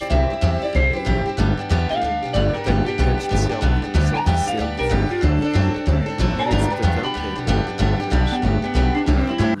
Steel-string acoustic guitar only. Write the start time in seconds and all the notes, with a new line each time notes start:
0.00 C4 E4 G4
0.10 C3 G3 C4 E4 G4
0.30 C4 E4 G4
0.41 C3 G3 C4 E4 G4
0.62 C4 E4 G4
0.73 G3 C4 E4 G4
0.93 C4 E4 G4
1.05 C3 G3 C4 E4 G4
1.26 C4 E4 G4
1.37 G2 D3 G3 B3 D4 G4
1.57 G3 B3 D4 G4
1.69 G2 D3 G3 B3 D4 G4
1.89 G3 B3 D4 G4
2.01 G3 B3 D4 G4
2.23 G3 B3 D4 G4
2.34 G2 D3 G3 B3 D4 G4
2.54 G3 B3 D4 G4
2.66 G2 D3 G3 B3 D4 G4
2.86 G3 B3 D4 G4
2.98 G2 D3 G3 B3 D4 G4
3.18 G3 B3 D4 G4
3.29 G3 B3 D4 G4
3.49 G3 B3 D4 G4
3.61 G2 D3 G3 B3 D4 G4
3.82 G3 B3 D4 G4
3.94 G2 D3 G3 B3 D4 G4
4.15 G3 B3 D4 G4
4.26 G2 D3 G3 B3 D4 G4
4.46 G3 B3 D4 G4
4.57 G3 B3 D4 G4
4.77 G3 B3 D4 G4
4.89 G2 D3 G3 B3 D4 G4
5.09 G3 B3 D4 G4
5.21 D3 F#3 C4 D4 A4
5.42 C4 D4 A4
5.53 D3 F#3 C4 D4 A4
5.74 C4 D4 A4
5.86 F#3 C4 D4 A4
6.06 C4 D4 A4
6.18 D3 F#3 C4 D4 A4
6.39 C4 D4 A4
6.51 G2 D3 G3 B3 D4 G4
6.70 G3 B3 D4 G4
6.82 G2 D3 G3 B3 D4 G4
7.03 G3 B3 D4 G4
7.14 G3 B3 D4 G4
7.35 G3 B3 D4 G4
7.47 G2 D3 G3 B3 D4 G4
7.67 G3 B3 D4 G4
7.78 G2 D3 G3 B3 D4 G4
8.00 G3 B3 D4 G4
8.10 G2 D3 G3 B3 D4 G4
8.31 G3 B3 D4 G4
8.42 G3 B3 D4 G4
8.62 G3 B3 D4 G4
8.74 G2 D3 G3 B3 D4 G4
8.95 G3 B3 D4 G4
9.06 C3 G3 C4 E4 G4
9.27 C4 E4 G4
9.38 C3 G3 C4 E4 G4